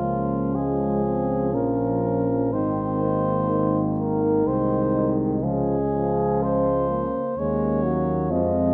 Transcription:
Already playing: tuba C#2, euphonium F3, french horn section C#4, flugelhorn F4
0.04 euphonium A#3
0.55 euphonium G#3, flugelhorn G#4
1.05 euphonium C4
1.53 tuba A#1, euphonium C#4, french horn section C#4, flugelhorn A#4
2.04 euphonium C#4
2.53 tuba G#1, euphonium D#3 C4, french horn section D#4, flugelhorn C5
3.03 euphonium A#3
3.50 euphonium D#3
3.99 flugelhorn A#4
4.44 tuba C2, euphonium G#3, flugelhorn C5
5.43 tuba C#2, euphonium F3 G#3, french horn section C#4, flugelhorn G#4
5.93 euphonium F3
6.40 euphonium G#3, flugelhorn C5
6.89 euphonium A#3
7.37 tuba D#2, euphonium G#3 A#3, french horn section C#4, flugelhorn C#5
7.84 euphonium F#3
8.30 tuba F2, euphonium F3 G#3, french horn section C4, flugelhorn D#5

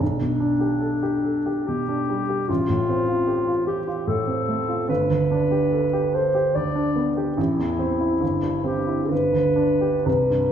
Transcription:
0.00 grand piano B1, clarinet D4
0.21 grand piano B2
0.40 grand piano D4
0.60 grand piano G4
0.80 grand piano A4
1.03 grand piano G4
1.24 grand piano A4
1.46 grand piano G4
1.67 grand piano B2, clarinet G4
1.89 grand piano D4
2.10 grand piano G3
2.29 grand piano G4
2.49 grand piano A1, clarinet F4
2.69 grand piano A2
2.89 grand piano C4
3.08 grand piano F4
3.27 grand piano G4
3.47 grand piano F4
3.67 grand piano G4, clarinet G4
3.87 grand piano F4
4.07 grand piano A2, clarinet A4
4.27 grand piano C4
4.49 grand piano A3
4.68 grand piano F4
4.89 grand piano G1, clarinet B4
5.09 grand piano D2
5.31 grand piano D4
5.51 grand piano G4
5.73 grand piano A4
5.93 grand piano G4
6.14 grand piano A4, clarinet C5
6.35 grand piano G4
6.55 grand piano D2, clarinet D5
6.75 grand piano D4
6.96 grand piano B3
7.17 grand piano G4
7.37 grand piano A1, clarinet E4
7.59 grand piano E2
7.79 grand piano C4
8.01 grand piano E4
8.21 grand piano G1
8.43 grand piano G2
8.64 grand piano C4, clarinet G4
8.87 grand piano E4
9.10 grand piano G1, clarinet B4
9.33 grand piano D2
9.56 grand piano D4
9.81 grand piano G4
10.06 grand piano C2, clarinet B4
10.30 grand piano G2

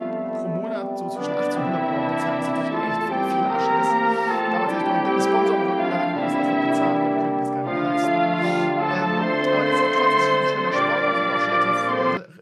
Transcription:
Already playing: double bass section F2, french horn section G3 B3, bassoon A3
0.77 bassoon G3
1.16 cello section D3, bassoon B3, clarinet B3, viola section D4, violin section D5, flute D5
1.56 double bass section E2, cello section E3, french horn section A#3 C4, bassoon C4, clarinet C4, viola section E4, violin section E5, flute E5
1.94 bassoon D4
2.72 cello section A3, clarinet F4, viola section A4, flute A5, violin section A5
3.10 cello section G3, french horn section A#3 C4, bassoon C4, clarinet E4, viola section G4, violin section G5, flute G5
3.50 cello section A#3, clarinet G4, viola section A#4, violin section A#5, flute A#5
3.90 bassoon A#3
4.28 cello section A3, bassoon C4, clarinet F4, viola section A4, violin section A5, flute A5
4.67 double bass section F2, cello section G3, french horn section A3 C4, bassoon D4, clarinet E4, viola section G4, flute G5, violin section G5
5.05 bassoon C4
5.42 bassoon A#3
5.79 cello section F3, bassoon A3, clarinet D4, viola section F4, violin section F5, flute F5
6.16 double bass section C2, cello section E3, bassoon G3, french horn section A#3 D4, clarinet C4, viola section E4, flute E5, violin section E5
7.64 double bass section D2, bassoon F3, cello section F3, french horn section A3 D4, clarinet D4, viola section F4, flute F5, violin section F5
8.04 bassoon A3
8.43 bassoon G3
8.81 bassoon F3, cello section A3, clarinet F4, viola section A4, violin section A5, flute A5
9.19 bassoon A3, cello section C4, clarinet A4, viola section C5, flute C6, violin section C6
9.59 bassoon A#3
9.97 bassoon A3
10.73 double bass section A#1, bassoon G3, french horn section G3 F4, cello section D4, clarinet A#4, viola section D5, violin section D6, flute D6
11.12 bassoon A#3
11.52 bassoon F3
11.89 cello section C4, clarinet A4, viola section C5, flute C6, violin section C6

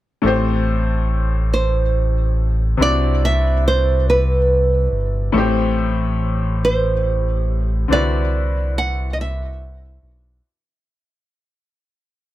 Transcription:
0.22 analog synth bass A1, grand piano A2 A3 C4
0.26 grand piano G4 C5
1.54 nylon-string guitar C5
2.77 analog synth bass C2, grand piano C3 C4 D4 E4
2.82 grand piano F#4 D5, nylon-string guitar D5
3.25 nylon-string guitar E5
3.68 nylon-string guitar C5
4.10 nylon-string guitar B4
4.92 analog synth bass G1
5.32 analog synth bass A1, grand piano A2 A3 C4
5.37 grand piano G4 C5
6.65 nylon-string guitar C5
7.88 analog synth bass C2, grand piano D3 C4 D4 E4
7.93 grand piano F#4 B4, nylon-string guitar D5
8.78 nylon-string guitar F#5
9.13 nylon-string guitar D#5
9.21 nylon-string guitar E5
10.03 analog synth bass B1

